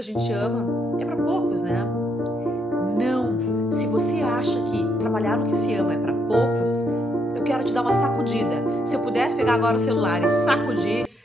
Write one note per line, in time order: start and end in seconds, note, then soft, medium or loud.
0.15 1.66 A#2 soft
0.42 0.83 A#3 soft
0.68 1.09 D4 soft
0.93 1.34 F4 soft
1.18 1.59 D4 soft
1.43 1.84 F4 soft
1.69 3.17 A#2 soft
1.94 2.35 A#3 soft
2.19 2.60 D4 soft
2.45 2.86 F4 soft
2.72 3.12 D4 soft
2.97 3.22 F4 soft
3.22 4.69 A2 soft
3.47 3.87 A3 soft
3.72 4.11 D4 soft
3.97 4.37 F4 soft
4.21 4.63 D4 soft
4.47 4.89 F4 soft
4.73 6.30 A2 soft
5.00 5.42 A3 soft
5.26 5.69 D4 soft
5.52 5.96 F4 soft
5.79 6.23 D4 soft
6.08 6.35 F4 soft
6.33 7.87 A#2 soft
6.33 7.91 A#4 medium
6.60 7.03 A#3 soft
6.87 7.30 D4 soft
7.14 7.56 F4 soft
7.40 7.81 D4 soft
7.65 8.06 F4 soft
7.89 9.39 A#2 soft
7.89 9.42 G4 medium
8.16 8.57 A#3 soft
8.40 8.82 D4 soft
8.66 9.07 F4 soft
8.91 9.32 D4 soft
9.17 9.43 F4 soft
9.41 10.97 A2 soft
9.41 10.23 A4 medium
9.70 10.14 A3 soft
9.97 10.40 D4 soft
10.23 10.66 F4 soft
10.23 11.05 D5 medium
10.51 10.91 D4 soft
10.77 11.05 F4 soft
11.01 11.05 A2 soft